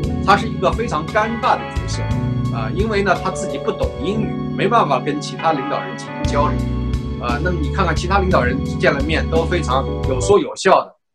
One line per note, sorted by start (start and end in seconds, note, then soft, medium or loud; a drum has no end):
0.00 2.05 D3 medium
0.00 2.06 G#3 medium
0.00 2.09 G#4 medium
0.00 4.13 C#5 medium
0.00 6.20 C#6 medium
0.00 kick medium
0.00 closed hi-hat medium
0.04 1.73 E2 medium
0.04 2.07 B3 medium
0.04 2.09 C#4 medium
0.04 2.09 F#5 medium
0.10 2.10 F#4 medium
0.38 closed hi-hat soft
0.73 kick medium
0.73 closed hi-hat medium
1.08 cross-stick loud
1.08 closed hi-hat medium
1.24 1.41 G#4 medium
1.24 1.41 B4 medium
1.42 1.58 E4 medium
1.42 1.59 G#4 medium
1.42 closed hi-hat soft
1.59 1.92 C#4 medium
1.59 1.92 E4 medium
1.76 2.12 A1 medium
1.76 kick medium
1.76 closed hi-hat medium
1.93 2.27 B3 medium
1.93 2.26 D4 medium
2.07 2.15 C#3 soft
2.07 4.13 A3 medium
2.07 4.15 A3 medium
2.11 3.84 B1 medium
2.11 4.14 D3 medium
2.11 4.14 B3 medium
2.11 3.14 C#4 medium
2.11 kick loud
2.11 closed hi-hat medium
2.17 3.15 F#4 medium
2.45 closed hi-hat medium
2.79 kick medium
2.79 closed hi-hat medium
3.15 3.32 C#5 medium
3.15 3.31 F#5 medium
3.15 cross-stick loud
3.15 closed hi-hat medium
3.32 3.49 A4 medium
3.32 3.48 D5 medium
3.49 3.82 G#4 medium
3.49 3.82 C#5 medium
3.49 closed hi-hat medium
3.82 4.15 D2 medium
3.82 4.00 F#4 soft
3.82 4.00 B4 medium
3.82 kick medium
3.82 closed hi-hat medium
4.02 4.20 C#4 soft
4.02 4.22 F#4 medium
4.13 6.18 E2 medium
4.13 6.19 D3 medium
4.17 6.22 E3 medium
4.17 6.20 G#3 medium
4.17 6.21 B3 medium
4.17 6.22 C#4 medium
4.17 6.22 G#4 medium
4.17 6.22 C#5 medium
4.17 6.22 F#5 medium
4.23 6.23 F#4 medium
5.39 5.55 G#4 medium
5.39 5.55 B4 medium
5.56 5.72 E4 medium
5.56 5.72 G#4 medium
5.73 6.06 C#4 medium
5.73 6.06 E4 medium
6.07 6.41 B3 medium
6.07 6.40 D4 medium
6.20 8.27 A3 medium
6.20 8.25 D4 medium
6.20 8.29 A4 medium
6.20 10.33 C#6 medium
6.25 6.90 B1 loud
6.25 8.28 B3 medium
6.25 8.29 C#4 medium
6.25 10.33 B4 medium
6.25 kick loud
6.25 crash loud
6.30 8.30 F#4 medium
6.59 closed hi-hat medium
6.93 7.25 C#2 medium
6.93 kick loud
6.93 closed hi-hat medium
7.29 7.94 D2 medium
7.29 snare loud
7.29 closed hi-hat medium
7.63 closed hi-hat medium
7.96 8.29 D2 loud
7.96 kick loud
7.96 closed hi-hat medium
8.27 10.32 D3 medium
8.27 10.33 G#3 medium
8.27 kick loud
8.27 closed hi-hat medium
8.32 8.97 E2 loud
8.32 10.33 B3 medium
8.32 9.68 C#4 medium
8.32 10.33 G#4 medium
8.32 10.33 F#5 medium
8.37 9.70 F#4 medium
8.65 closed hi-hat medium
9.00 10.06 D2 medium
9.00 kick loud
9.00 closed hi-hat medium
9.36 snare loud
9.36 closed hi-hat medium
9.70 9.87 F#4 medium
9.70 9.86 B4 medium
9.70 closed hi-hat medium
9.88 10.04 D4 medium
9.88 10.03 G#4 medium
10.03 10.33 A1 medium
10.03 10.21 F#4 medium
10.03 10.21 B4 medium
10.03 kick loud
10.03 closed hi-hat medium
10.22 10.33 G#4 medium
10.22 10.33 D5 medium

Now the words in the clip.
他是一个非常尴尬的角色啊，因为呢，他自己不懂英语，没办法跟其他领导人进行交流啊。那么你看看其他领导人见了面都非常有说有笑的